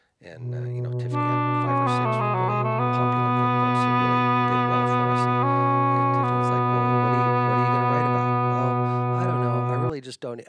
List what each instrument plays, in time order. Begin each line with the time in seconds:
0.33 duduk B2
1.13 cor anglais D4
1.67 cor anglais C#4
1.87 cor anglais B3
2.05 cor anglais A3
2.20 cor anglais G#3
2.34 cor anglais F#3
2.49 cor anglais G#3
2.63 cor anglais A3
2.79 cor anglais B3
5.43 cor anglais C#4
6.23 cor anglais B3